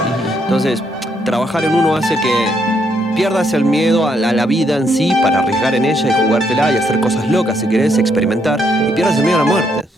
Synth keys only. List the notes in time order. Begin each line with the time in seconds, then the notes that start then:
0.48 G3
2.67 A3
4.87 C4
5.74 G4
6.18 A4
7.93 B4
8.80 A4
9.69 C5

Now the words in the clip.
Entonces, trabajar en uno hace que pierdas el miedo a la, a la vida en sí para arriesgar en ella y jugártela y hacer cosas locas si querés, experimentar, y pierdas el miedo a la muerte.